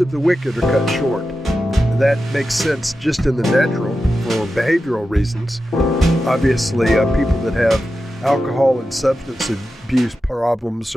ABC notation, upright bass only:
X:1
M:4/4
L:1/16
Q:"Swing" 1/4=70
K:Am
V:1 name="Upright bass" clef=bass
C,2 A,,2 z2 G,,2 _B,,6 C,2- | C,2 _B,,2 z4 B,,3 _E, =E, _D, B,, _A,, | A,, C,, E,, G,, A,,8 z4 |]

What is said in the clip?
of the wicked are cut short. That makes sense just in the natural for behavioral reasons. Obviously, uh, people that have alcohol and substance abuse problems